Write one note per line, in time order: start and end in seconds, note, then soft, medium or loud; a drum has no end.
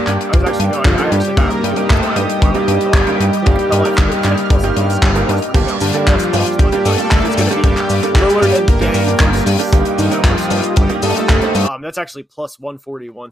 0.00 5.51 G4 medium
0.00 1.34 D5 medium
0.00 5.51 G5 medium
0.00 1.34 D6 medium
0.07 0.18 G2 medium
0.07 0.43 G2 medium
0.07 0.43 G3 medium
0.07 0.43 A#3 medium
0.07 0.43 D4 medium
0.07 0.43 G4 medium
0.07 clap soft
0.07 closed hi-hat medium
0.21 closed hi-hat medium
0.33 0.44 G1 medium
0.33 kick loud
0.33 closed hi-hat medium
0.46 0.95 G2 loud
0.46 0.95 G3 medium
0.46 0.95 A#3 medium
0.46 0.95 D4 medium
0.46 0.95 G4 loud
0.46 closed hi-hat medium
0.59 0.70 G2 medium
0.59 closed hi-hat medium
0.73 closed hi-hat medium
0.85 0.96 G1 loud
0.85 1.10 F3 medium
0.85 1.12 F4 loud
0.85 kick loud
0.85 clap loud
0.85 closed hi-hat medium
0.98 1.17 G2 medium
0.98 1.17 G3 medium
0.98 1.17 A#3 medium
0.98 1.17 D4 medium
0.98 1.17 A4 loud
0.98 closed hi-hat medium
1.11 1.22 G2 loud
1.11 1.36 G3 medium
1.11 1.38 G4 loud
1.11 closed hi-hat medium
1.25 closed hi-hat medium
1.37 1.48 G1 loud
1.37 1.74 G2 loud
1.37 1.74 G3 loud
1.37 1.74 A#3 medium
1.37 1.62 A#3 medium
1.37 1.74 D#4 medium
1.37 1.74 G4 loud
1.37 1.64 A#4 loud
1.37 5.51 D#5 medium
1.37 3.44 D#6 medium
1.37 kick loud
1.37 closed hi-hat medium
1.51 closed hi-hat medium
1.63 1.74 G2 medium
1.63 1.88 G3 medium
1.63 1.88 G4 loud
1.63 closed hi-hat loud
1.76 2.13 G2 loud
1.76 2.13 G3 medium
1.76 2.13 A#3 medium
1.76 2.13 D#4 medium
1.76 2.13 A#4 loud
1.76 closed hi-hat medium
1.90 2.01 G1 loud
1.90 2.14 A3 medium
1.90 2.17 A4 loud
1.90 kick loud
1.90 clap loud
1.90 closed hi-hat medium
2.03 closed hi-hat medium
2.16 2.26 G2 medium
2.16 2.52 G2 medium
2.16 2.52 G3 medium
2.16 4.99 G3 medium
2.16 2.52 A#3 medium
2.16 2.52 D#4 medium
2.16 4.99 G4 loud
2.16 2.52 G4 loud
2.16 closed hi-hat loud
2.30 closed hi-hat medium
2.42 2.53 G1 medium
2.42 kick loud
2.42 closed hi-hat medium
2.54 3.04 G2 loud
2.54 3.04 G3 medium
2.54 3.04 A#3 medium
2.54 3.04 D#4 medium
2.54 3.04 G4 loud
2.54 closed hi-hat medium
2.68 2.78 G2 medium
2.68 closed hi-hat medium
2.81 closed hi-hat medium
2.94 3.04 G1 loud
2.94 kick loud
2.94 clap loud
2.94 closed hi-hat medium
3.07 3.26 G2 loud
3.07 3.26 G3 medium
3.07 3.26 A#3 medium
3.07 3.26 D#4 medium
3.07 3.26 A#4 loud
3.07 closed hi-hat medium
3.20 3.31 G2 medium
3.20 closed hi-hat loud
3.33 closed hi-hat soft
3.46 3.57 G1 loud
3.46 3.82 G2 loud
3.46 3.82 G3 medium
3.46 3.82 A#3 medium
3.46 3.82 D#4 medium
3.46 3.82 G4 loud
3.46 5.53 F6 medium
3.46 kick loud
3.46 closed hi-hat medium
3.59 closed hi-hat soft
3.72 3.83 G2 medium
3.72 closed hi-hat loud
3.85 4.21 G2 medium
3.85 4.21 G3 medium
3.85 4.21 A#3 medium
3.85 4.21 D#4 medium
3.85 4.21 A#4 loud
3.85 closed hi-hat medium
3.98 4.09 G1 loud
3.98 kick loud
3.98 clap loud
3.98 closed hi-hat medium
4.12 closed hi-hat medium
4.24 4.35 G2 medium
4.24 4.61 G2 medium
4.24 4.61 G3 medium
4.24 4.61 A#3 medium
4.24 4.61 D#4 medium
4.24 4.61 G4 loud
4.24 clap soft
4.24 closed hi-hat medium
4.38 closed hi-hat medium
4.50 4.72 G1 medium
4.50 kick loud
4.50 closed hi-hat medium
4.64 5.13 G2 loud
4.64 5.13 G3 medium
4.64 5.13 A#3 medium
4.64 5.13 D#4 medium
4.64 5.13 G4 loud
4.64 closed hi-hat medium
4.77 4.98 G2 medium
4.77 closed hi-hat medium
4.90 closed hi-hat soft
5.02 5.24 G1 medium
5.02 kick loud
5.02 clap loud
5.02 closed hi-hat medium
5.15 5.35 G2 loud
5.15 5.35 G3 medium
5.15 5.35 A#3 medium
5.15 5.35 D#4 medium
5.15 5.35 A#4 loud
5.15 closed hi-hat medium
5.29 5.39 G2 loud
5.29 closed hi-hat medium
5.42 closed hi-hat medium
5.54 5.65 G1 loud
5.54 5.91 G2 loud
5.54 5.91 G3 medium
5.54 5.91 A#3 loud
5.54 5.91 D4 medium
5.54 11.69 G4 medium
5.54 5.91 G4 loud
5.54 9.68 D5 medium
5.54 11.69 G5 medium
5.54 9.68 D6 medium
5.54 kick loud
5.54 closed hi-hat medium
5.54 crash loud
5.54 cabasa medium
5.68 closed hi-hat medium
5.68 cabasa soft
5.80 5.92 G2 medium
5.80 6.06 D3 medium
5.80 6.08 D4 medium
5.80 open hi-hat loud
5.80 cabasa medium
5.93 6.30 G2 medium
5.93 6.30 G3 medium
5.93 6.30 A#3 medium
5.93 6.30 D4 medium
5.93 6.30 A4 loud
5.93 closed hi-hat medium
5.93 cabasa soft
6.07 6.18 G1 loud
6.07 6.56 F3 medium
6.07 6.61 F4 medium
6.07 kick loud
6.07 clap loud
6.07 closed hi-hat medium
6.07 cabasa medium
6.19 closed hi-hat medium
6.19 cabasa soft
6.33 6.44 G2 medium
6.33 6.69 G2 medium
6.33 6.69 G3 medium
6.33 6.69 A#3 medium
6.33 6.69 D4 medium
6.33 6.69 G4 loud
6.33 open hi-hat loud
6.33 cabasa medium
6.46 closed hi-hat medium
6.46 cabasa soft
6.59 6.70 G1 medium
6.59 6.84 G3 medium
6.59 6.86 G4 loud
6.59 kick loud
6.59 closed hi-hat medium
6.59 cabasa medium
6.72 6.96 G2 loud
6.72 6.96 G3 medium
6.72 6.96 A#3 medium
6.72 6.96 D4 medium
6.72 6.96 G4 loud
6.72 closed hi-hat medium
6.85 6.96 G2 medium
6.85 7.60 A3 medium
6.85 7.60 A4 loud
6.85 open hi-hat loud
6.85 cabasa medium
6.98 7.21 G2 medium
6.98 7.21 G3 medium
6.98 7.21 A#3 medium
6.98 7.21 D4 medium
6.98 7.21 F4 medium
6.98 closed hi-hat medium
6.98 cabasa soft
7.11 7.22 G1 loud
7.11 kick loud
7.11 clap loud
7.11 closed hi-hat medium
7.11 cabasa medium
7.25 7.48 G2 medium
7.25 7.48 G3 medium
7.25 7.48 A#3 medium
7.25 7.48 D4 medium
7.25 7.48 A#4 medium
7.25 closed hi-hat medium
7.37 7.48 G2 medium
7.37 open hi-hat loud
7.37 cabasa medium
7.51 7.61 G2 loud
7.51 7.61 G3 medium
7.51 7.61 A#3 medium
7.51 7.61 D4 medium
7.51 7.61 G4 loud
7.51 closed hi-hat medium
7.51 cabasa soft
7.64 7.74 G1 loud
7.64 8.00 G2 loud
7.64 8.00 G3 medium
7.64 8.13 G3 medium
7.64 8.00 A#3 medium
7.64 8.00 D4 loud
7.64 8.00 G4 loud
7.64 8.12 G4 loud
7.64 kick loud
7.64 closed hi-hat medium
7.64 cabasa medium
7.77 clap soft
7.77 closed hi-hat medium
7.77 cabasa soft
7.89 8.00 G2 medium
7.89 open hi-hat loud
7.89 cabasa medium
8.03 8.39 G2 loud
8.03 8.39 G3 medium
8.03 8.39 A#3 medium
8.03 8.39 D4 medium
8.03 8.39 A4 loud
8.03 closed hi-hat medium
8.03 cabasa soft
8.15 8.26 G1 medium
8.15 8.65 G3 medium
8.15 8.70 G4 loud
8.15 kick loud
8.15 clap loud
8.15 closed hi-hat medium
8.15 cabasa medium
8.29 closed hi-hat medium
8.29 cabasa medium
8.42 8.78 G2 medium
8.42 8.53 G2 medium
8.42 8.78 G3 medium
8.42 8.78 A#3 medium
8.42 8.78 D4 medium
8.42 8.78 G4 loud
8.42 open hi-hat loud
8.42 cabasa medium
8.55 closed hi-hat medium
8.55 cabasa medium
8.68 8.89 G1 loud
8.68 9.43 A#3 medium
8.68 9.42 A#4 loud
8.68 kick loud
8.68 closed hi-hat medium
8.68 cabasa medium
8.81 9.05 G2 loud
8.81 9.05 G3 medium
8.81 9.05 A#3 medium
8.81 9.05 D4 medium
8.81 9.05 G4 loud
8.81 closed hi-hat medium
8.94 9.15 G2 medium
8.94 open hi-hat loud
8.94 cabasa medium
9.07 9.30 G2 medium
9.07 9.30 G3 medium
9.07 9.30 A#3 medium
9.07 9.30 D4 medium
9.07 9.30 F4 medium
9.07 closed hi-hat medium
9.07 cabasa soft
9.20 9.41 G1 medium
9.20 kick loud
9.20 clap loud
9.20 closed hi-hat medium
9.20 cabasa soft
9.33 9.56 G2 medium
9.33 9.56 G3 medium
9.33 9.56 A#3 medium
9.33 9.56 D4 medium
9.33 9.56 A#4 medium
9.33 closed hi-hat medium
9.46 9.57 G2 loud
9.46 open hi-hat loud
9.46 cabasa medium
9.59 9.69 G2 loud
9.59 9.69 G3 medium
9.59 9.69 A#3 medium
9.59 9.69 D4 medium
9.59 9.69 G4 loud
9.59 closed hi-hat medium
9.59 cabasa soft
9.72 9.83 G1 loud
9.72 10.08 G2 loud
9.72 10.08 G3 loud
9.72 10.08 A#3 loud
9.72 10.08 D#4 medium
9.72 10.08 G4 loud
9.72 11.69 D#5 medium
9.72 11.69 D#6 medium
9.72 kick loud
9.72 closed hi-hat medium
9.72 cabasa medium
9.85 closed hi-hat medium
9.85 cabasa soft
9.98 10.09 G2 medium
9.98 10.23 D#3 medium
9.98 10.25 D#4 medium
9.98 open hi-hat medium
9.98 cabasa medium
10.11 10.48 G2 loud
10.11 10.48 G3 medium
10.11 10.47 A#3 medium
10.11 10.47 D#4 medium
10.11 10.47 A#4 loud
10.11 closed hi-hat soft
10.11 cabasa soft
10.24 10.35 G1 loud
10.24 10.73 F3 medium
10.24 10.78 F4 loud
10.24 kick loud
10.24 clap loud
10.24 closed hi-hat medium
10.24 cabasa medium
10.38 closed hi-hat medium
10.38 cabasa soft
10.50 10.61 G2 medium
10.50 10.87 G2 medium
10.50 10.87 G3 medium
10.50 10.87 A#3 medium
10.50 10.87 D#4 medium
10.50 10.87 G4 loud
10.50 open hi-hat loud
10.50 cabasa medium
10.63 closed hi-hat medium
10.63 cabasa medium
10.76 10.87 G1 medium
10.76 10.89 G3 medium
10.76 10.88 G4 medium
10.76 kick loud
10.76 closed hi-hat medium
10.76 cabasa medium
10.89 11.13 G2 loud
10.89 11.13 G3 medium
10.89 11.13 A#3 medium
10.89 11.13 D#4 medium
10.89 11.13 G4 loud
10.89 closed hi-hat medium
11.02 11.13 G2 medium
11.02 11.69 A3 medium
11.02 11.69 A4 loud
11.02 open hi-hat loud
11.02 cabasa medium
11.16 11.39 G2 medium
11.16 11.39 G3 medium
11.16 11.39 A#3 medium
11.16 11.39 D#4 medium
11.16 11.39 F4 medium
11.16 closed hi-hat medium
11.16 cabasa soft
11.29 11.40 G1 medium
11.29 kick loud
11.29 clap loud
11.29 closed hi-hat medium
11.29 cabasa medium
11.41 11.65 G2 medium
11.41 11.65 G3 medium
11.41 11.65 A#3 medium
11.41 11.65 D#4 medium
11.41 11.65 C5 medium
11.41 closed hi-hat medium
11.55 11.66 G2 medium
11.55 open hi-hat loud
11.55 cabasa medium